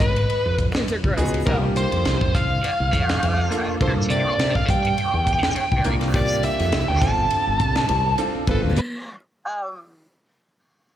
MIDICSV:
0, 0, Header, 1, 6, 480
1, 0, Start_track
1, 0, Tempo, 584624
1, 1204, Time_signature, 4, 2, 24, 8
1, 7241, End_track
2, 0, Start_track
2, 0, Title_t, "Lead electric guitar"
2, 0, Program_c, 0, 29
2, 4, Note_on_c, 0, 71, 74
2, 451, Note_off_c, 0, 71, 0
2, 1201, Note_on_c, 0, 70, 83
2, 1266, Note_off_c, 0, 70, 0
2, 1452, Note_on_c, 0, 72, 84
2, 1927, Note_on_c, 0, 77, 83
2, 1942, Note_off_c, 0, 72, 0
2, 2853, Note_off_c, 0, 77, 0
2, 3140, Note_on_c, 0, 72, 82
2, 3203, Note_off_c, 0, 72, 0
2, 3372, Note_on_c, 0, 74, 89
2, 3743, Note_off_c, 0, 74, 0
2, 3747, Note_on_c, 0, 77, 86
2, 3843, Note_off_c, 0, 77, 0
2, 3857, Note_on_c, 0, 79, 87
2, 4778, Note_off_c, 0, 79, 0
2, 5058, Note_on_c, 0, 74, 84
2, 5288, Note_off_c, 0, 74, 0
2, 5291, Note_on_c, 0, 76, 92
2, 5652, Note_on_c, 0, 79, 87
2, 5670, Note_off_c, 0, 76, 0
2, 5755, Note_off_c, 0, 79, 0
2, 5763, Note_on_c, 0, 81, 91
2, 6691, Note_off_c, 0, 81, 0
2, 6988, Note_on_c, 0, 69, 81
2, 7049, Note_off_c, 0, 69, 0
2, 7215, Note_on_c, 0, 71, 99
2, 7241, Note_off_c, 0, 71, 0
2, 7241, End_track
3, 0, Start_track
3, 0, Title_t, "Grand piano"
3, 0, Program_c, 1, 0
3, 957, Note_on_c, 1, 59, 79
3, 961, Note_on_c, 1, 66, 73
3, 962, Note_on_c, 1, 63, 74
3, 965, Note_on_c, 1, 68, 93
3, 1141, Note_off_c, 1, 59, 0
3, 1143, Note_off_c, 1, 63, 0
3, 1143, Note_off_c, 1, 66, 0
3, 1145, Note_off_c, 1, 68, 0
3, 1202, Note_on_c, 1, 58, 66
3, 1203, Note_on_c, 1, 65, 62
3, 1204, Note_on_c, 1, 62, 63
3, 1211, Note_on_c, 1, 67, 72
3, 1902, Note_off_c, 1, 58, 0
3, 1903, Note_off_c, 1, 65, 0
3, 1904, Note_off_c, 1, 62, 0
3, 1907, Note_off_c, 1, 67, 0
3, 2878, Note_on_c, 1, 58, 81
3, 2879, Note_on_c, 1, 65, 73
3, 2882, Note_on_c, 1, 62, 72
3, 2882, Note_on_c, 1, 69, 86
3, 3062, Note_off_c, 1, 58, 0
3, 3062, Note_off_c, 1, 65, 0
3, 3064, Note_off_c, 1, 62, 0
3, 3064, Note_off_c, 1, 69, 0
3, 3124, Note_on_c, 1, 58, 69
3, 3124, Note_on_c, 1, 65, 59
3, 3125, Note_on_c, 1, 62, 59
3, 3130, Note_on_c, 1, 69, 76
3, 3824, Note_off_c, 1, 58, 0
3, 3824, Note_off_c, 1, 62, 0
3, 3824, Note_off_c, 1, 65, 0
3, 3827, Note_off_c, 1, 69, 0
3, 4798, Note_on_c, 1, 58, 84
3, 4799, Note_on_c, 1, 62, 72
3, 4803, Note_on_c, 1, 70, 93
3, 4804, Note_on_c, 1, 65, 74
3, 4982, Note_off_c, 1, 58, 0
3, 4983, Note_off_c, 1, 62, 0
3, 4985, Note_off_c, 1, 65, 0
3, 4985, Note_off_c, 1, 70, 0
3, 5035, Note_on_c, 1, 58, 69
3, 5036, Note_on_c, 1, 62, 62
3, 5038, Note_on_c, 1, 67, 76
3, 5039, Note_on_c, 1, 65, 64
3, 5739, Note_off_c, 1, 58, 0
3, 5740, Note_off_c, 1, 62, 0
3, 5741, Note_off_c, 1, 67, 0
3, 5742, Note_off_c, 1, 65, 0
3, 5759, Note_on_c, 1, 60, 70
3, 5761, Note_on_c, 1, 62, 64
3, 5761, Note_on_c, 1, 65, 65
3, 5762, Note_on_c, 1, 69, 78
3, 6534, Note_off_c, 1, 60, 0
3, 6535, Note_off_c, 1, 62, 0
3, 6536, Note_off_c, 1, 65, 0
3, 6536, Note_off_c, 1, 69, 0
3, 6716, Note_on_c, 1, 60, 81
3, 6716, Note_on_c, 1, 62, 75
3, 6718, Note_on_c, 1, 65, 72
3, 6720, Note_on_c, 1, 69, 92
3, 6901, Note_off_c, 1, 60, 0
3, 6901, Note_off_c, 1, 62, 0
3, 6902, Note_off_c, 1, 65, 0
3, 6903, Note_off_c, 1, 69, 0
3, 6956, Note_on_c, 1, 60, 70
3, 6960, Note_on_c, 1, 65, 65
3, 6961, Note_on_c, 1, 62, 62
3, 6963, Note_on_c, 1, 71, 76
3, 7241, Note_off_c, 1, 60, 0
3, 7241, Note_off_c, 1, 62, 0
3, 7241, Note_off_c, 1, 65, 0
3, 7241, Note_off_c, 1, 71, 0
3, 7241, End_track
4, 0, Start_track
4, 0, Title_t, "Fretless electric bass"
4, 0, Program_c, 2, 35
4, 3, Note_on_c, 2, 32, 81
4, 206, Note_off_c, 2, 32, 0
4, 374, Note_on_c, 2, 41, 78
4, 577, Note_off_c, 2, 41, 0
4, 857, Note_on_c, 2, 37, 79
4, 948, Note_off_c, 2, 37, 0
4, 969, Note_on_c, 2, 37, 75
4, 1169, Note_off_c, 2, 37, 0
4, 1206, Note_on_c, 2, 36, 97
4, 1517, Note_off_c, 2, 36, 0
4, 1580, Note_on_c, 2, 41, 89
4, 1669, Note_off_c, 2, 41, 0
4, 1687, Note_on_c, 2, 36, 86
4, 1796, Note_off_c, 2, 36, 0
4, 1817, Note_on_c, 2, 41, 75
4, 1908, Note_off_c, 2, 41, 0
4, 1926, Note_on_c, 2, 36, 81
4, 2127, Note_off_c, 2, 36, 0
4, 2298, Note_on_c, 2, 36, 84
4, 2388, Note_off_c, 2, 36, 0
4, 2405, Note_on_c, 2, 41, 76
4, 2607, Note_off_c, 2, 41, 0
4, 2650, Note_on_c, 2, 41, 92
4, 2850, Note_off_c, 2, 41, 0
4, 3127, Note_on_c, 2, 36, 91
4, 3236, Note_off_c, 2, 36, 0
4, 3252, Note_on_c, 2, 43, 73
4, 3345, Note_off_c, 2, 43, 0
4, 3359, Note_on_c, 2, 48, 86
4, 3472, Note_off_c, 2, 48, 0
4, 3598, Note_on_c, 2, 48, 84
4, 3711, Note_off_c, 2, 48, 0
4, 3849, Note_on_c, 2, 43, 77
4, 4049, Note_off_c, 2, 43, 0
4, 4217, Note_on_c, 2, 40, 82
4, 4418, Note_off_c, 2, 40, 0
4, 4697, Note_on_c, 2, 36, 77
4, 4788, Note_off_c, 2, 36, 0
4, 4809, Note_on_c, 2, 36, 79
4, 5321, Note_off_c, 2, 36, 0
4, 5419, Note_on_c, 2, 41, 96
4, 5509, Note_off_c, 2, 41, 0
4, 5526, Note_on_c, 2, 36, 89
4, 5636, Note_off_c, 2, 36, 0
4, 5656, Note_on_c, 2, 38, 79
4, 5748, Note_off_c, 2, 38, 0
4, 5761, Note_on_c, 2, 31, 81
4, 5965, Note_off_c, 2, 31, 0
4, 6134, Note_on_c, 2, 31, 84
4, 6226, Note_off_c, 2, 31, 0
4, 6238, Note_on_c, 2, 36, 82
4, 6443, Note_off_c, 2, 36, 0
4, 6481, Note_on_c, 2, 36, 99
4, 6685, Note_off_c, 2, 36, 0
4, 6962, Note_on_c, 2, 31, 103
4, 7073, Note_off_c, 2, 31, 0
4, 7097, Note_on_c, 2, 38, 76
4, 7188, Note_off_c, 2, 38, 0
4, 7202, Note_on_c, 2, 43, 92
4, 7241, Note_off_c, 2, 43, 0
4, 7241, End_track
5, 0, Start_track
5, 0, Title_t, "Muted fretless electric bass strokes"
5, 3019, Note_on_c, 9, 29, 32
5, 3101, Note_off_c, 9, 29, 0
5, 6852, Note_on_c, 9, 29, 35
5, 6935, Note_off_c, 9, 29, 0
5, 7241, End_track
6, 0, Start_track
6, 0, Title_t, "Drums"
6, 1, Note_on_c, 9, 36, 85
6, 3, Note_on_c, 9, 44, 81
6, 3, Note_on_c, 9, 51, 58
6, 83, Note_off_c, 9, 36, 0
6, 85, Note_off_c, 9, 44, 0
6, 85, Note_off_c, 9, 51, 0
6, 134, Note_on_c, 9, 51, 58
6, 216, Note_off_c, 9, 51, 0
6, 243, Note_on_c, 9, 51, 70
6, 325, Note_off_c, 9, 51, 0
6, 479, Note_on_c, 9, 44, 77
6, 479, Note_on_c, 9, 51, 55
6, 480, Note_on_c, 9, 36, 68
6, 562, Note_off_c, 9, 36, 0
6, 562, Note_off_c, 9, 44, 0
6, 562, Note_off_c, 9, 51, 0
6, 614, Note_on_c, 9, 38, 104
6, 696, Note_off_c, 9, 38, 0
6, 723, Note_on_c, 9, 51, 82
6, 805, Note_off_c, 9, 51, 0
6, 854, Note_on_c, 9, 36, 67
6, 936, Note_off_c, 9, 36, 0
6, 964, Note_on_c, 9, 44, 84
6, 964, Note_on_c, 9, 51, 61
6, 1046, Note_off_c, 9, 44, 0
6, 1046, Note_off_c, 9, 51, 0
6, 1100, Note_on_c, 9, 51, 61
6, 1182, Note_off_c, 9, 51, 0
6, 1204, Note_on_c, 9, 36, 103
6, 1204, Note_on_c, 9, 51, 86
6, 1286, Note_off_c, 9, 36, 0
6, 1287, Note_off_c, 9, 51, 0
6, 1444, Note_on_c, 9, 44, 82
6, 1444, Note_on_c, 9, 51, 60
6, 1526, Note_off_c, 9, 44, 0
6, 1526, Note_off_c, 9, 51, 0
6, 1578, Note_on_c, 9, 51, 65
6, 1660, Note_off_c, 9, 51, 0
6, 1685, Note_on_c, 9, 51, 86
6, 1689, Note_on_c, 9, 38, 100
6, 1767, Note_off_c, 9, 51, 0
6, 1771, Note_off_c, 9, 38, 0
6, 1816, Note_on_c, 9, 36, 74
6, 1898, Note_off_c, 9, 36, 0
6, 1926, Note_on_c, 9, 36, 84
6, 1929, Note_on_c, 9, 44, 81
6, 1929, Note_on_c, 9, 51, 66
6, 1933, Note_on_c, 9, 38, 32
6, 2009, Note_off_c, 9, 36, 0
6, 2011, Note_off_c, 9, 44, 0
6, 2011, Note_off_c, 9, 51, 0
6, 2015, Note_off_c, 9, 38, 0
6, 2168, Note_on_c, 9, 51, 83
6, 2250, Note_off_c, 9, 51, 0
6, 2406, Note_on_c, 9, 36, 73
6, 2408, Note_on_c, 9, 44, 79
6, 2408, Note_on_c, 9, 51, 60
6, 2488, Note_off_c, 9, 36, 0
6, 2490, Note_off_c, 9, 44, 0
6, 2490, Note_off_c, 9, 51, 0
6, 2538, Note_on_c, 9, 51, 59
6, 2542, Note_on_c, 9, 38, 102
6, 2620, Note_off_c, 9, 51, 0
6, 2624, Note_off_c, 9, 38, 0
6, 2649, Note_on_c, 9, 51, 83
6, 2731, Note_off_c, 9, 51, 0
6, 2888, Note_on_c, 9, 44, 85
6, 2888, Note_on_c, 9, 51, 61
6, 2970, Note_off_c, 9, 44, 0
6, 2970, Note_off_c, 9, 51, 0
6, 3126, Note_on_c, 9, 36, 100
6, 3127, Note_on_c, 9, 51, 79
6, 3208, Note_off_c, 9, 36, 0
6, 3209, Note_off_c, 9, 51, 0
6, 3365, Note_on_c, 9, 44, 80
6, 3365, Note_on_c, 9, 51, 56
6, 3448, Note_off_c, 9, 44, 0
6, 3448, Note_off_c, 9, 51, 0
6, 3607, Note_on_c, 9, 51, 78
6, 3611, Note_on_c, 9, 38, 104
6, 3689, Note_off_c, 9, 51, 0
6, 3693, Note_off_c, 9, 38, 0
6, 3738, Note_on_c, 9, 36, 72
6, 3820, Note_off_c, 9, 36, 0
6, 3847, Note_on_c, 9, 36, 89
6, 3850, Note_on_c, 9, 44, 81
6, 3850, Note_on_c, 9, 51, 59
6, 3929, Note_off_c, 9, 36, 0
6, 3932, Note_off_c, 9, 44, 0
6, 3932, Note_off_c, 9, 51, 0
6, 3980, Note_on_c, 9, 51, 57
6, 4062, Note_off_c, 9, 51, 0
6, 4086, Note_on_c, 9, 51, 74
6, 4169, Note_off_c, 9, 51, 0
6, 4325, Note_on_c, 9, 36, 67
6, 4325, Note_on_c, 9, 44, 78
6, 4325, Note_on_c, 9, 51, 55
6, 4407, Note_off_c, 9, 36, 0
6, 4407, Note_off_c, 9, 44, 0
6, 4407, Note_off_c, 9, 51, 0
6, 4459, Note_on_c, 9, 38, 100
6, 4541, Note_off_c, 9, 38, 0
6, 4563, Note_on_c, 9, 51, 79
6, 4645, Note_off_c, 9, 51, 0
6, 4694, Note_on_c, 9, 36, 65
6, 4776, Note_off_c, 9, 36, 0
6, 4797, Note_on_c, 9, 44, 78
6, 4797, Note_on_c, 9, 51, 60
6, 4880, Note_off_c, 9, 44, 0
6, 4880, Note_off_c, 9, 51, 0
6, 4934, Note_on_c, 9, 51, 59
6, 4938, Note_on_c, 9, 38, 30
6, 5016, Note_off_c, 9, 51, 0
6, 5020, Note_off_c, 9, 38, 0
6, 5040, Note_on_c, 9, 51, 78
6, 5042, Note_on_c, 9, 36, 99
6, 5122, Note_off_c, 9, 51, 0
6, 5124, Note_off_c, 9, 36, 0
6, 5280, Note_on_c, 9, 44, 84
6, 5280, Note_on_c, 9, 51, 61
6, 5362, Note_off_c, 9, 44, 0
6, 5362, Note_off_c, 9, 51, 0
6, 5415, Note_on_c, 9, 51, 66
6, 5419, Note_on_c, 9, 38, 30
6, 5497, Note_off_c, 9, 51, 0
6, 5501, Note_off_c, 9, 38, 0
6, 5520, Note_on_c, 9, 51, 84
6, 5524, Note_on_c, 9, 38, 108
6, 5602, Note_off_c, 9, 51, 0
6, 5606, Note_off_c, 9, 38, 0
6, 5761, Note_on_c, 9, 36, 109
6, 5761, Note_on_c, 9, 44, 86
6, 5761, Note_on_c, 9, 51, 63
6, 5766, Note_on_c, 9, 38, 33
6, 5843, Note_off_c, 9, 36, 0
6, 5844, Note_off_c, 9, 44, 0
6, 5844, Note_off_c, 9, 51, 0
6, 5848, Note_off_c, 9, 38, 0
6, 5997, Note_on_c, 9, 51, 84
6, 6079, Note_off_c, 9, 51, 0
6, 6236, Note_on_c, 9, 44, 78
6, 6236, Note_on_c, 9, 51, 58
6, 6239, Note_on_c, 9, 36, 73
6, 6318, Note_off_c, 9, 44, 0
6, 6318, Note_off_c, 9, 51, 0
6, 6321, Note_off_c, 9, 36, 0
6, 6367, Note_on_c, 9, 51, 65
6, 6371, Note_on_c, 9, 38, 97
6, 6449, Note_off_c, 9, 51, 0
6, 6453, Note_off_c, 9, 38, 0
6, 6476, Note_on_c, 9, 51, 79
6, 6558, Note_off_c, 9, 51, 0
6, 6715, Note_on_c, 9, 44, 79
6, 6715, Note_on_c, 9, 51, 62
6, 6797, Note_off_c, 9, 44, 0
6, 6797, Note_off_c, 9, 51, 0
6, 6956, Note_on_c, 9, 51, 82
6, 6958, Note_on_c, 9, 36, 103
6, 7038, Note_off_c, 9, 51, 0
6, 7040, Note_off_c, 9, 36, 0
6, 7196, Note_on_c, 9, 44, 80
6, 7196, Note_on_c, 9, 51, 60
6, 7241, Note_off_c, 9, 44, 0
6, 7241, Note_off_c, 9, 51, 0
6, 7241, End_track
0, 0, End_of_file